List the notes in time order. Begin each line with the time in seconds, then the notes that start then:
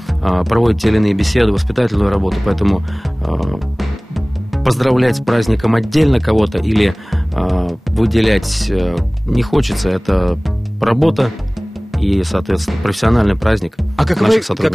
0.09 D#2, kick, closed hi-hat, high conga
0.29 closed hi-hat
0.46 closed hi-hat, high conga
0.65 D#2, closed hi-hat, high conga
0.83 D#2, snare, closed hi-hat, high conga
1.03 closed hi-hat
1.20 D#2, kick, closed hi-hat, high conga
1.39 A#1, closed hi-hat, high conga
1.57 kick, closed hi-hat, high conga
1.77 closed hi-hat
1.94 kick, closed hi-hat, high conga
2.13 D#2, closed hi-hat, high conga
2.31 A#1, snare, closed hi-hat, high conga
2.50 D#2, closed hi-hat
2.69 closed hi-hat, high conga
2.88 closed hi-hat, high conga
3.05 C#2, kick, closed hi-hat, high conga
3.25 closed hi-hat
3.43 closed hi-hat, high conga
3.61 C#2, closed hi-hat, high conga
3.79 C#2, snare, closed hi-hat, high conga
3.99 closed hi-hat
4.16 C#2, kick, closed hi-hat, high conga
4.35 G#2, closed hi-hat, high conga
4.53 C#3, kick, closed hi-hat, high conga
4.72 closed hi-hat
4.90 closed hi-hat, high conga
5.09 C#3, closed hi-hat, high conga
5.28 snare, closed hi-hat, high conga
5.46 B1, closed hi-hat
5.64 closed hi-hat, high conga
5.84 closed hi-hat, high conga
6.01 D#2, kick, closed hi-hat, high conga
6.20 closed hi-hat
6.39 closed hi-hat, high conga
6.58 D#2, closed hi-hat, high conga
6.75 D#2, snare, closed hi-hat, high conga
6.95 closed hi-hat
7.12 D#2, kick, closed hi-hat, high conga
7.32 A#1, closed hi-hat, high conga
7.50 kick, closed hi-hat, high conga
7.69 closed hi-hat
7.87 kick, closed hi-hat, high conga
8.06 D#2, closed hi-hat, high conga
8.24 A#1, snare, closed hi-hat, high conga
8.42 G#1, closed hi-hat
8.61 closed hi-hat, high conga
8.80 closed hi-hat, high conga
8.97 G#1, kick, closed hi-hat, high conga
9.17 closed hi-hat
9.35 closed hi-hat, high conga
9.54 G#1, closed hi-hat, high conga
9.72 G#1, snare, closed hi-hat, high conga
9.91 closed hi-hat
10.08 G#1, kick, closed hi-hat, high conga
10.28 D#2, closed hi-hat, high conga
10.45 G#2, kick, closed hi-hat, high conga
10.65 closed hi-hat
10.83 closed hi-hat, high conga
11.02 G#2, closed hi-hat, high conga
11.20 snare, closed hi-hat, high conga
11.39 F#1, closed hi-hat
11.57 closed hi-hat, high conga
11.76 closed hi-hat, high conga
11.94 D#2, kick, closed hi-hat, high conga
12.13 closed hi-hat
12.31 closed hi-hat, high conga
12.50 D#2, closed hi-hat, high conga
12.68 D#2, snare, closed hi-hat, high conga
12.87 closed hi-hat
13.05 D#2, kick, closed hi-hat, high conga
13.24 A#1, closed hi-hat, high conga
13.42 kick, closed hi-hat, high conga
13.61 closed hi-hat
13.79 kick, closed hi-hat, high conga
13.98 D#2, closed hi-hat, high conga
14.16 snare, closed hi-hat, high conga
14.36 closed hi-hat